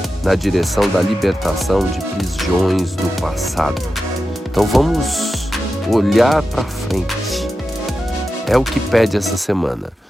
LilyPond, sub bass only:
\new Staff \with { instrumentName = "Sub bass" } { \clef bass \time 4/4 \key cis \minor \tempo 4 = 153 e,8. gis,2~ gis,16 e,8 b,,8 | cis,4 r4 cis,8 fis,4.~ | fis,8. e,2~ e,16 r4 | cis,4 r4 cis,8 fis,4. |
e,8. gis,4.~ gis,16 b,,8 r4 | cis,4 r4 cis,8 fis,4. | }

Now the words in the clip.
na direção da libertação de prisões do passado. Então vamos olhar para frente. É o que pede essa semana,